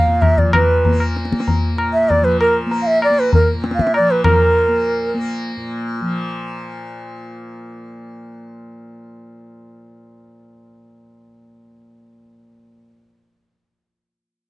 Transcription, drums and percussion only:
0.07 tabla ge
0.22 tabla na, tabla ge
0.38 tabla ge
0.53 tabla na, tabla ge
0.85 tabla tin, tabla ge
1.00 tabla na
1.16 tabla te
1.25 tabla te
1.33 tabla ke
1.40 tabla te
1.48 tabla tin, tabla ge
1.78 tabla na
2.10 tabla tin, tabla ge
2.41 tabla na
2.71 tabla tin
3.02 tabla na
3.33 tabla tin, tabla ge
3.64 tabla te
3.71 tabla te
3.79 tabla ke
3.87 tabla te
3.94 tabla na
4.24 tabla na, tabla ge

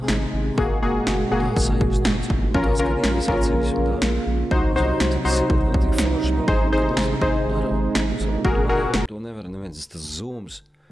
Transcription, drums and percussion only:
0.08 snare
0.58 kick
1.07 snare
1.56 kick
1.81 kick
2.05 snare
2.30 kick
2.54 kick
3.04 snare
3.28 kick
4.02 snare
4.51 kick
5.00 snare
5.50 kick
5.74 kick
5.98 snare
6.48 kick
6.97 snare
7.22 kick
7.95 snare
8.45 kick
8.94 snare

